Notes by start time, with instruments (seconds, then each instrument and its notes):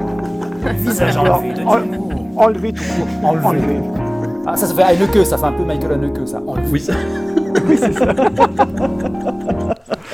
Already playing: upright bass G#1, tine electric piano F3 G#3 C4 D#4 G4 G5, hollow-body jazz guitar G#4
0.62 upright bass G#1, hollow-body jazz guitar F4
0.96 upright bass B1, tine electric piano F#3 A3 B3
1.01 tine electric piano D#4 F5, hollow-body jazz guitar F#4
1.55 tine electric piano F#3 A3 B3
1.60 tine electric piano D#4 F#4
1.95 muted upright bass stroke
2.11 upright bass D#2
2.84 tine electric piano F#3 A3 B3
2.89 tine electric piano D#4 F5
3.56 upright bass D#2, tine electric piano F#3 A3 B3
3.61 tine electric piano D#4 G#4
3.94 upright bass A#1, tine electric piano G#3 C4 C#4
3.99 tine electric piano D#4 F4
4.51 tine electric piano G#3 C4 C#4
4.56 tine electric piano D#4 F4
4.91 muted upright bass stroke
5.02 hollow-body jazz guitar A4
5.07 upright bass C#2, hollow-body jazz guitar A#4
5.46 hollow-body jazz guitar G#4
5.77 tine electric piano G#3 C4 C#4
5.82 tine electric piano D#4 F4
6.55 upright bass C#2, hollow-body jazz guitar F4
6.88 tine electric piano G3 A#3 C#4
6.92 upright bass D#2, tine electric piano D#4 F4, hollow-body jazz guitar G4
7.45 tine electric piano G3 A#3 C#4
7.50 tine electric piano D#4 F#4
7.59 tine electric piano G4
7.88 muted upright bass stroke
8.03 upright bass F2
8.74 tine electric piano G3 A#3 C#4
8.79 tine electric piano D#4 F4
9.14 tine electric piano G5
9.50 upright bass F2, tine electric piano G3 A#3 C#4 D#5
9.55 tine electric piano D#4 F4